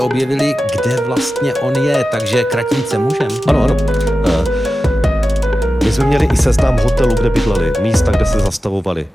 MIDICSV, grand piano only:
0, 0, Header, 1, 2, 480
1, 0, Start_track
1, 0, Key_signature, 5, "minor"
1, 0, Tempo, 387097
1, 487, Time_signature, 4, 2, 24, 8
1, 10518, End_track
2, 0, Start_track
2, 0, Title_t, "Grand piano"
2, 0, Program_c, 0, 0
2, 0, Note_on_c, 0, 68, 90
2, 445, Note_off_c, 0, 68, 0
2, 486, Note_on_c, 0, 75, 91
2, 705, Note_off_c, 0, 75, 0
2, 723, Note_on_c, 0, 73, 87
2, 943, Note_off_c, 0, 73, 0
2, 968, Note_on_c, 0, 71, 88
2, 1186, Note_off_c, 0, 71, 0
2, 1208, Note_on_c, 0, 70, 85
2, 1658, Note_off_c, 0, 70, 0
2, 1684, Note_on_c, 0, 71, 77
2, 1904, Note_off_c, 0, 71, 0
2, 1928, Note_on_c, 0, 73, 82
2, 2146, Note_off_c, 0, 73, 0
2, 2168, Note_on_c, 0, 71, 83
2, 2386, Note_off_c, 0, 71, 0
2, 2407, Note_on_c, 0, 75, 103
2, 2626, Note_off_c, 0, 75, 0
2, 2643, Note_on_c, 0, 73, 74
2, 2863, Note_off_c, 0, 73, 0
2, 2889, Note_on_c, 0, 71, 83
2, 3107, Note_off_c, 0, 71, 0
2, 3125, Note_on_c, 0, 70, 86
2, 3577, Note_off_c, 0, 70, 0
2, 3606, Note_on_c, 0, 67, 82
2, 4283, Note_off_c, 0, 67, 0
2, 4327, Note_on_c, 0, 75, 96
2, 4545, Note_off_c, 0, 75, 0
2, 4567, Note_on_c, 0, 73, 87
2, 4785, Note_off_c, 0, 73, 0
2, 4810, Note_on_c, 0, 71, 87
2, 5027, Note_off_c, 0, 71, 0
2, 5046, Note_on_c, 0, 70, 85
2, 5498, Note_off_c, 0, 70, 0
2, 5529, Note_on_c, 0, 71, 79
2, 5747, Note_off_c, 0, 71, 0
2, 5769, Note_on_c, 0, 73, 83
2, 5987, Note_off_c, 0, 73, 0
2, 6007, Note_on_c, 0, 71, 82
2, 6225, Note_off_c, 0, 71, 0
2, 6247, Note_on_c, 0, 75, 102
2, 6465, Note_off_c, 0, 75, 0
2, 6483, Note_on_c, 0, 73, 76
2, 6703, Note_off_c, 0, 73, 0
2, 6730, Note_on_c, 0, 71, 83
2, 6947, Note_off_c, 0, 71, 0
2, 6968, Note_on_c, 0, 70, 77
2, 7419, Note_off_c, 0, 70, 0
2, 7449, Note_on_c, 0, 68, 86
2, 8125, Note_off_c, 0, 68, 0
2, 8166, Note_on_c, 0, 75, 93
2, 8385, Note_off_c, 0, 75, 0
2, 8402, Note_on_c, 0, 73, 87
2, 8623, Note_off_c, 0, 73, 0
2, 8648, Note_on_c, 0, 71, 87
2, 8866, Note_off_c, 0, 71, 0
2, 8887, Note_on_c, 0, 70, 82
2, 9338, Note_off_c, 0, 70, 0
2, 9363, Note_on_c, 0, 71, 76
2, 9583, Note_off_c, 0, 71, 0
2, 9607, Note_on_c, 0, 73, 79
2, 9825, Note_off_c, 0, 73, 0
2, 9848, Note_on_c, 0, 71, 78
2, 10066, Note_off_c, 0, 71, 0
2, 10087, Note_on_c, 0, 75, 101
2, 10306, Note_off_c, 0, 75, 0
2, 10323, Note_on_c, 0, 73, 74
2, 10518, Note_off_c, 0, 73, 0
2, 10518, End_track
0, 0, End_of_file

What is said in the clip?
objevili, kde vlastně on je. Takže kratince můžem. Ano, ano. Uh... My jsme měli i seznam hotelů, kde bydleli, místa, kde se zastavovali.